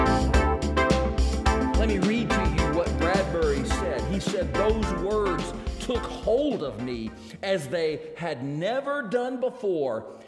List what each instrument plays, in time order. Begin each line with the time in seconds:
Already playing: string machine D3 A3 C4 E4 G4, analog polysynth C4 E4 G4 A4
0.06 analog synth bass A#1, clean electric guitar D4, open hi-hat, high conga
0.21 analog synth bass C2, closed hi-hat
0.34 analog synth bass D2, string machine D3 A3 C4 E4 G4, analog polysynth C4 E4 G4 A4, clean electric guitar D4, kick, closed hi-hat, muted conga
0.62 analog synth bass D2, muted clean electric guitar stroke, closed hi-hat, muted conga
0.77 analog polysynth C4 E4 G4 C5, clean electric guitar C4, closed hi-hat
0.90 analog synth bass C2, snare, closed hi-hat, high conga
1.05 clean electric guitar A3
1.18 analog synth bass C2, muted clean electric guitar stroke, kick, open hi-hat
1.32 clean electric guitar A3, closed hi-hat
1.46 analog synth bass D2, analog polysynth C4 E4 G4 A4, kick, closed hi-hat
1.61 clean electric guitar C4, closed hi-hat
1.74 analog synth bass C2, muted clean electric guitar stroke, kick, closed hi-hat, muted conga
1.89 clean electric guitar D4, closed hi-hat
2.02 snare, closed hi-hat, high conga
2.17 analog synth bass D2
2.30 analog synth bass A#1, analog polysynth C4 E4 G4 A4, clean electric guitar C4, closed hi-hat, high conga
2.45 analog synth bass C2, kick, closed hi-hat
2.58 analog synth bass D2, analog polysynth C4 E4 G4 A4, kick, closed hi-hat, muted conga
2.73 muted clean electric guitar stroke, closed hi-hat
2.86 analog synth bass D2, clean electric guitar A3, closed hi-hat, muted conga
3.01 analog polysynth C4 E4 G4 C5, clean electric guitar C4, closed hi-hat
3.14 analog synth bass C2, clean electric guitar A3, snare, closed hi-hat, high conga
3.29 closed hi-hat
3.42 analog synth bass C2, muted clean electric guitar stroke, kick, open hi-hat
3.57 clean electric guitar A3, closed hi-hat
3.70 analog synth bass D2, analog polysynth C4 E4 G4 A4, kick, closed hi-hat, muted conga, low conga
3.85 clean electric guitar C4
3.99 analog synth bass C2, muted clean electric guitar stroke, closed hi-hat, muted conga
4.13 clean electric guitar D4, closed hi-hat
4.26 muted clean electric guitar stroke, snare, closed hi-hat, high conga
4.41 analog synth bass D2, clean electric guitar C4, closed hi-hat
4.54 analog synth bass G1, analog polysynth C4 E4 G4 A4, clean electric guitar D4, closed hi-hat, high conga
4.70 analog synth bass F1, kick, closed hi-hat
4.82 analog synth bass G1, string machine G3 F4, clean electric guitar G3, analog polysynth C4 D4 F4 A4, kick, closed hi-hat, muted conga
4.98 closed hi-hat
5.11 analog synth bass G1, muted clean electric guitar stroke, closed hi-hat, muted conga
5.25 analog polysynth C4 D4 F4 A4, clean electric guitar C4, closed hi-hat
5.38 analog synth bass F1, snare, closed hi-hat, high conga
5.54 clean electric guitar A3, closed hi-hat
5.67 analog synth bass F1, muted clean electric guitar stroke, kick, open hi-hat
5.81 clean electric guitar A3, closed hi-hat
5.95 analog synth bass G1, analog polysynth C4 D4 F4 A4, kick, closed hi-hat
6.10 clean electric guitar C4
6.23 analog synth bass F1, muted clean electric guitar stroke, kick, closed hi-hat, muted conga
6.37 clean electric guitar D4, closed hi-hat
6.51 snare, closed hi-hat, high conga
6.66 analog synth bass G1
6.79 analog synth bass F1, analog polysynth C4 D4 F4 G4, clean electric guitar C4, closed hi-hat, high conga
6.94 analog synth bass G1, kick, closed hi-hat
7.07 analog synth bass F2, string machine F3 D#4 G4 A#4, analog polysynth C4 D#4 G4 A#4, kick, closed hi-hat, muted conga
7.22 muted clean electric guitar stroke
7.35 analog synth bass F2, clean electric guitar A#3, closed hi-hat, muted conga
7.49 analog polysynth C4 D#4 G4 A#4, clean electric guitar C4, closed hi-hat
7.63 analog synth bass D#2, clean electric guitar A3, snare, closed hi-hat, high conga
7.91 analog synth bass D#2, muted clean electric guitar stroke, kick, open hi-hat, low conga
8.05 clean electric guitar G3, closed hi-hat
8.19 analog synth bass G2, analog polysynth C4 D#4 G4 A#4, kick, closed hi-hat, muted conga, low conga
8.34 clean electric guitar A#3
8.47 analog synth bass F2, muted clean electric guitar stroke, kick, closed hi-hat, muted conga
8.62 clean electric guitar A#3, closed hi-hat
8.75 snare, closed hi-hat, high conga
8.90 analog synth bass F3, clean electric guitar C4, high conga
9.03 analog polysynth C4 D#4 G4 A#4, clean electric guitar D4, open hi-hat, high conga
9.18 analog synth bass D#2, closed hi-hat